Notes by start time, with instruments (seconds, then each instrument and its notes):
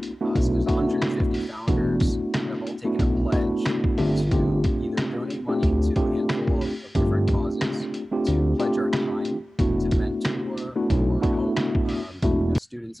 Already playing: tine electric piano A3 B3 D4 E4 F#4
0.03 closed hi-hat
0.21 tine electric piano A3 B3 D4 E4 F#4
0.35 analog synth bass B1, kick, closed hi-hat
0.66 tine electric piano A3 B3 D4 E4 F#4, kick, closed hi-hat
1.02 cross-stick, snare, closed hi-hat
1.20 kick
1.34 open hi-hat
1.68 analog synth bass E1, tine electric piano A3 B3 D4 E4 F#4, kick, closed hi-hat
2.00 kick, closed hi-hat
2.34 cross-stick, snare, closed hi-hat
2.53 snare
2.67 closed hi-hat
2.85 tine electric piano A3 B3 D4 E4 F#4
2.99 analog synth bass B1, kick, closed hi-hat
3.32 tine electric piano A3 B3 D4 E4 F#4, kick, closed hi-hat
3.65 cross-stick, snare, closed hi-hat
3.84 kick
3.98 analog synth bass G1, tine electric piano A3 C4 D4 F4 G4, open hi-hat
4.31 tine electric piano A3 C4 D4 F4 G4, kick, closed hi-hat
4.64 kick, closed hi-hat
4.97 cross-stick, snare, closed hi-hat
5.30 closed hi-hat
5.48 tine electric piano A3 C4 D4 F4 G4
5.63 analog synth bass D2, kick, closed hi-hat
5.96 tine electric piano A3 C4 D4 F4 G4, kick, closed hi-hat
6.29 cross-stick, snare, closed hi-hat
6.47 kick
6.61 open hi-hat
6.95 analog synth bass G1, tine electric piano A3 C4 D4 F4 G4, kick, closed hi-hat
7.28 kick, closed hi-hat
7.61 cross-stick, snare, closed hi-hat
7.80 snare
7.94 closed hi-hat
8.12 tine electric piano A3 C4 D4 F4 G4
8.27 analog synth bass D2, closed hi-hat
8.59 tine electric piano A3 C4 D4 F4 G4, closed hi-hat
8.93 cross-stick, snare, closed hi-hat
9.25 closed hi-hat
9.59 analog synth bass E1, tine electric piano A3 B3 D4 E4 F#4, kick, closed hi-hat
9.91 kick, closed hi-hat
10.25 cross-stick, snare, closed hi-hat
10.58 closed hi-hat
10.76 tine electric piano A3 B3 D4 E4 F#4
10.90 analog synth bass B1, kick, closed hi-hat
11.21 tine electric piano A3 B3 D4 E4 F#4, kick, closed hi-hat
11.56 cross-stick, snare, closed hi-hat
11.75 kick
11.89 open hi-hat
12.22 analog synth bass E1, tine electric piano A3 B3 D4 E4 F#4, kick, closed hi-hat
12.55 closed hi-hat